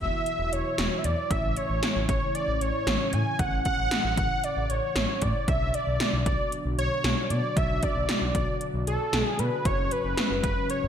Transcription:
Already playing: B2 E3 F#3 E4 F#4 E5, downlifter
0.00 E1, kick, closed hi-hat
0.26 closed hi-hat
0.39 E1
0.52 E1 C#5, closed hi-hat
0.78 E1, snare, closed hi-hat
0.98 E5
1.04 E2 D5, closed hi-hat
1.31 A1 A2 C#3 C#4 E5, kick, closed hi-hat
1.44 A1
1.57 C#5, closed hi-hat
1.70 A1
1.83 snare, closed hi-hat
1.96 A1
2.09 A1 C#5, kick, closed hi-hat
2.35 D5, closed hi-hat
2.48 A1
2.61 A1 C#5, closed hi-hat
2.87 A1, snare, closed hi-hat
3.13 A2 G#5, closed hi-hat
3.39 A1 F#5, kick, closed hi-hat
3.52 A1
3.65 F#5, kick, closed hi-hat
3.78 A1
3.91 snare, closed hi-hat
4.04 A1
4.17 A1, kick, closed hi-hat
4.44 D5, closed hi-hat
4.57 A1
4.70 A1 C#5, closed hi-hat
4.96 A1, snare, closed hi-hat
5.22 A2 D5, kick, closed hi-hat
5.48 B1 B2 D3 F#3 D4 F#4 E5, kick, closed hi-hat
5.61 B1
5.74 D5, closed hi-hat
5.87 B1
6.00 snare, closed hi-hat
6.13 B1
6.26 B1 D5, kick, closed hi-hat
6.52 closed hi-hat
6.65 B1
6.78 B1 C#5, closed hi-hat
7.04 B1, snare, closed hi-hat
7.30 B2 D5, closed hi-hat
7.57 B1 E5, kick, closed hi-hat
7.70 B1
7.83 D5, kick, closed hi-hat
7.96 B1
8.09 snare, closed hi-hat
8.22 B1
8.35 B1 D5, kick, closed hi-hat
8.61 closed hi-hat
8.74 B1
8.87 B1 A4, closed hi-hat
9.13 B1, snare, closed hi-hat
9.23 G#4
9.39 B2 B4, closed hi-hat
9.65 F#1 G#2 C#3 F#3 C#4 C#5, kick, closed hi-hat
9.78 F#1
9.91 B4, closed hi-hat
10.04 F#1
10.17 snare, closed hi-hat
10.30 F#1
10.44 F#1 B4, kick, closed hi-hat
10.70 C#5, closed hi-hat
10.83 F#1

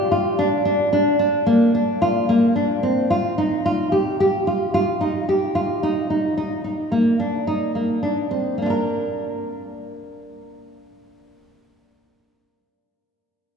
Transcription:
0.12 F4
0.39 D4
0.65 D4
0.93 D4
1.19 D4
1.47 A#3
1.75 D4
2.02 F4
2.29 A#3
2.56 D4
2.83 C4
3.10 F4
3.38 D#4
3.66 F4
3.92 G4
4.20 G4
4.47 F4
4.74 F4
5.01 D#4
5.29 G4
5.55 F4
5.83 D#4
6.10 D#4
6.37 D#4
6.64 D#4
6.92 A#3
7.20 D4
7.47 D#4
7.75 A#3
8.03 D4
8.31 C4
8.58 A#3
8.62 D4 F4
8.70 A#4

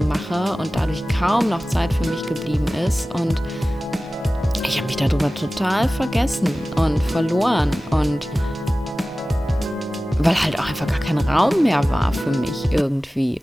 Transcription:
Already playing: G#2 F#3 G#3 D#4 F#4 G#4 C5
0.01 kick, closed hi-hat
0.14 snare, closed hi-hat, shaker
0.34 closed hi-hat
0.46 closed hi-hat, shaker
0.65 closed hi-hat
0.73 C#3 G#3
0.78 E3 C#4 E4 B4, kick, closed hi-hat, shaker
0.97 closed hi-hat
1.09 kick, closed hi-hat, shaker
1.28 closed hi-hat
1.41 snare, closed hi-hat, shaker
1.60 closed hi-hat
1.72 kick, closed hi-hat, shaker
1.91 kick, closed hi-hat
2.00 B2 A3, closed hi-hat
2.04 F#3 D#4 E4 A4 B4, snare, shaker
2.11 E4
2.23 closed hi-hat
2.35 closed hi-hat, shaker
2.54 kick, closed hi-hat
2.67 snare, closed hi-hat, shaker
2.87 kick, closed hi-hat
2.98 closed hi-hat, shaker
3.17 closed hi-hat
3.26 C#3 G#3, kick
3.30 E3 C#4 E4 G#4 B4, closed hi-hat, shaker
3.50 closed hi-hat
3.61 G#5 B5, kick, closed hi-hat, shaker
3.80 E5 G#5, closed hi-hat
3.93 D#5 F#5, snare, closed hi-hat, shaker
4.12 C#5 E5, closed hi-hat
4.25 B4 D#5, kick, closed hi-hat, shaker
4.43 C#5, kick, closed hi-hat
4.53 G#2 F#3 G#3 D#4 C5, closed hi-hat
4.57 F#4 C5, shaker
4.76 closed hi-hat
4.88 closed hi-hat, shaker
5.06 kick, closed hi-hat
5.20 snare, closed hi-hat, shaker
5.39 closed hi-hat
5.51 closed hi-hat, shaker
5.70 closed hi-hat
5.79 C#3 E3 G#3 C#4 G#4 B4
5.83 E4 B4, kick, closed hi-hat, shaker
6.02 closed hi-hat
6.14 kick, closed hi-hat, shaker
6.34 closed hi-hat
6.46 snare, closed hi-hat, shaker
6.65 closed hi-hat
6.77 kick, closed hi-hat, shaker
6.96 kick, closed hi-hat
7.05 B2 A3, closed hi-hat
7.09 F#3 D#4 E4 A4 B4, snare, shaker
7.17 E4
7.29 closed hi-hat
7.41 closed hi-hat, shaker
7.59 kick, closed hi-hat
7.72 snare, closed hi-hat, shaker
7.92 kick, closed hi-hat
8.03 closed hi-hat, shaker
8.23 closed hi-hat
8.32 C#3 G#3 C#4, kick, shaker
8.36 E3 E4 G#4 B4, closed hi-hat
8.55 closed hi-hat
8.67 G#5 B5, kick, closed hi-hat, shaker
8.86 E5 G#5, closed hi-hat
8.99 D#5 F#5, snare, closed hi-hat, shaker
9.18 C#5 E5, closed hi-hat
9.30 B4 D#5, kick, closed hi-hat, shaker
9.49 C#5, kick, closed hi-hat
9.58 G#2 G#3, closed hi-hat, shaker
9.63 F#3 D#4 F#4 G#4 C5
9.81 closed hi-hat
9.93 closed hi-hat, shaker
10.12 kick, closed hi-hat
10.25 snare, closed hi-hat, shaker
10.45 closed hi-hat
10.56 closed hi-hat, shaker
10.75 closed hi-hat
10.84 C#3 G#3
10.88 E3 C#4 E4 B4, kick, closed hi-hat, shaker
11.07 closed hi-hat
11.19 kick, closed hi-hat, shaker
11.39 closed hi-hat
11.51 snare, closed hi-hat, shaker
11.70 closed hi-hat
11.83 kick, closed hi-hat, shaker
12.01 kick, closed hi-hat
12.10 B2 A3, closed hi-hat
12.15 F#3 D#4 E4 A4 B4, snare, shaker
12.22 E4
12.34 closed hi-hat
12.46 closed hi-hat, shaker
12.64 kick, closed hi-hat
12.78 snare, closed hi-hat, shaker

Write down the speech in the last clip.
mache und dadurch kaum noch Zeit für mich geblieben ist. Und ich habe mich darüber total vergessen und verloren und weil halt auch einfach gar kein Raum mehr war für mich irgendwie